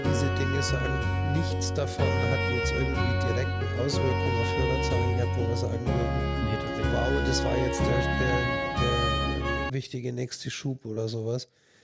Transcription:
<<
  \new Staff \with { instrumentName = "Viola" } { \time 6/8 \key fis \major \tempo 4. = 62 fis'2~ fis'8 r8 | ais'4. fis'4 gis'8 | ais'2~ ais'8 r8 | gis'4. b'4 ais'8 |
cis''4. dis''4 cis''8 | }
  \new Staff \with { instrumentName = "Steel-string acoustic guitar" } { \time 6/8 \key fis \major <fis cis' fis' ais'>8 <fis cis' fis' ais'>16 <cis' fis' ais'>8 <cis' fis' ais'>16 <fis cis' fis' ais'>8 <fis cis' fis' ais'>16 <cis' fis' ais'>8 <cis' fis' ais'>16 | <fis cis' fis' ais'>8 <fis cis' fis' ais'>16 <cis' fis' ais'>8 <cis' fis' ais'>16 <fis cis' fis' ais'>8 <fis cis' fis' ais'>16 <cis' fis' ais'>8 <cis' fis' ais'>16 | <fis cis' fis' ais'>8 <fis cis' fis' ais'>16 <cis' fis' ais'>8 <cis' fis' ais'>16 <fis cis' fis' ais'>8 <fis cis' fis' ais'>16 <cis' fis' ais'>8 <cis' fis' ais'>16 | <cis gis cis' eis' gis'>8 <gis cis' eis' gis'>16 <cis' eis' gis'>8 <cis' eis' gis'>16 <cis gis cis' eis' gis'>8 <gis cis' eis' gis'>16 <cis' eis' gis'>8 <cis' eis' gis'>16 |
<cis gis cis' eis' gis'>8 <gis cis' eis' gis'>16 <cis' eis' gis'>8 <cis' eis' gis'>16 <cis gis cis' eis' gis'>8 <gis cis' eis' gis'>16 <cis' eis' gis'>8 <cis' eis' gis'>16 | }
  \new Staff \with { instrumentName = "Fiddle" } { \time 6/8 \key fis \major r2. | r2. | r2. | cis'2.~ |
cis'2. | }
  \new Staff \with { instrumentName = "Upright piano" } { \time 6/8 \key fis \major <fis,, fis, fis ais cis' ais' cis''>2. | <fis,, fis, fis ais cis' ais' cis''>2. | <fis,, fis, fis ais cis' ais' cis''>2. | <cis, cis eis gis cis' gis' cis''>2. |
<cis, cis eis gis cis' gis' cis''>2. | }
  \new Staff \with { instrumentName = "Picked electric bass" } { \clef bass \time 6/8 \key fis \major fis,,4 cis,8 fis,,4. | fis,,4 cis,8 fis,,4. | fis,,4 cis,8 fis,,4. | cis,4 gis,,8 cis,4. |
cis,4 gis,,8 cis,4. | }
>>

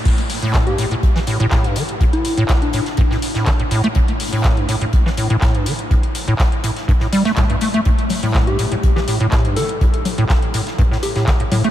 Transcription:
<<
  \new Staff \with { instrumentName = "Soft synth lead" } { \time 4/4 \key c \major \tempo 4 = 123 r4 r16 g'8 r2 r16 | r16 e'4 d'4 r4. r16 | r1 | r1 |
r4 r16 g'8 r8 g'16 g'16 r8. a'8 | r2 r8 g'16 g'16 r4 | }
  \new Staff \with { instrumentName = "Acid bass" } { \clef bass \time 4/4 \key c \major a,16 r8 a,8 g,16 a,16 a,16 r16 e16 a,16 a,16 a,16 g,16 e16 r16 | a,16 r8 a,16 r8 a,16 r16 g,16 a,16 r16 a,16 d16 a,16 a,16 a16 | a,16 r8 a,8 g,16 a,16 a,16 r16 e16 a,16 a,16 a,16 g,16 e16 r16 | a,16 r8 a,16 r8 a,16 r16 g,16 a,16 g16 a16 a,16 g,16 a16 a16 |
a,16 r8 a,8 g,16 a,16 a,16 r16 e16 a,16 a,16 a,16 g,16 e16 r16 | a,16 r8 a,16 r8 a,16 r16 g,16 a,16 r16 a,16 d16 a,16 a,16 a16 | }
  \new DrumStaff \with { instrumentName = "Drums" } \drummode { \time 4/4 <cymc hh bd>16 hh16 hho16 hh16 <hc hh bd sn>16 hh16 <hh hho>16 hh16 <hh bd>16 sn16 <hh hho>16 hh16 <hc hh bd sn>16 hh16 <hh hho>16 hh16 | <hh bd>16 hh16 <hh hho>16 hh16 <hc hh bd sn>16 hh16 <hh hho>16 <hh sn>16 <hh bd>16 sn16 <hh hho>16 <hh sn>16 <hc hh bd sn>16 hh16 <hh hho>16 hh16 | <hh bd>16 hh16 hho16 hh16 <hc hh bd sn>16 hh16 <hh hho>16 hh16 <hh bd>16 sn16 <hh hho>16 hh16 <hc hh bd sn>16 hh16 <hh hho>16 hh16 | <hh bd>16 hh16 <hh hho>16 hh16 <hc hh bd sn>16 hh16 <hh hho>16 <hh sn>16 <hh bd>16 sn16 <hh hho>16 <hh sn>16 <hc hh bd sn>16 hh16 <hh hho>16 hh16 |
<hh bd>16 hh16 <cgl hho>16 hh16 <hc hh bd sn>16 hh16 <hh hho>16 hh16 <hh bd>16 sn16 <hh hho>16 hh16 <hc hh bd sn>16 hh16 <hh hho>16 hh16 | <hh bd>16 hh16 <cgl hh hho>16 hh16 <hc hh bd sn>16 hh16 <hh hho>16 <hh sn>16 <hh bd>16 sn16 <hh hho>16 <hh sn>16 <hc hh bd sn>16 hh16 <cgl hh hho>16 hh16 | }
>>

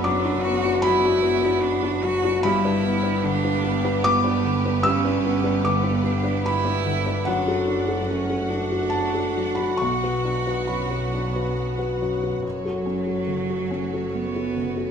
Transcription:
<<
  \new Staff \with { instrumentName = "Felt piano" } { \time 3/4 \key b \minor \tempo 4 = 74 << { d'''4 b''2 | b''2 d'''4 | e'''4 d'''4 b''4 | fis''2 a''8. b''16 |
cis'''4 b''4 r4 | r2. | } \\ { fis,16 <d' fis'>16 b16 <d' fis'>16 fis16 <d' fis'>16 b16 <d' fis'>8 <d' fis'>16 fis16 <d' fis'>16 | g,16 <d' b'>16 b16 <d' b'>16 d16 <d' b'>16 b16 <d' b'>8 <d' b'>16 d16 <d' b'>16 | g,16 <d' b'>16 b16 <d' b'>16 d16 <d' b'>16 b16 <d' b'>8 <d' b'>16 d16 <d' b'>16 | fis,16 <fis' a'>16 d'16 <fis' a'>16 fis16 <fis' a'>16 d'16 <fis' a'>8 <fis' a'>16 fis16 <fis' a'>16 |
b,,16 <fis' b'>16 d'16 <fis' b'>16 fis,16 fis'16 d'16 <fis' b'>8 <fis' b'>16 fis,16 <fis' b'>16 | fis,16 <fis' a'>16 cis'16 <fis' a'>16 cis16 <fis' a'>16 cis'16 <fis' a'>8 <fis' a'>16 cis16 <fis' a'>16 | } >> }
  \new Staff \with { instrumentName = "String section" } { \time 3/4 \key b \minor << { <fis' b'>2. | <g' b'>2.~ | <g' b'>2. | <fis' fis''>2.~ |
<fis' fis''>2. | <fis' cis''>2. | } \\ { b2. | b2.~ | b2. | a2. |
b2. | a2. | } >> }
  \new Staff \with { instrumentName = "Cello" } { \time 3/4 \key b \minor d'8 fis'8 e'4 d'8 fis'8 | e'4 d'4 b4 | cis'4 b8 d'8 e'4 | d'4 cis'8 d'4. |
fis'2~ fis'8 r8 | fis2 b4 | }
  \new Staff \with { instrumentName = "Double bass" } { \clef bass \time 3/4 \key b \minor fis,,2. | g,,2.~ | g,,2. | fis,,2. |
b,,2. | fis,,2. | }
>>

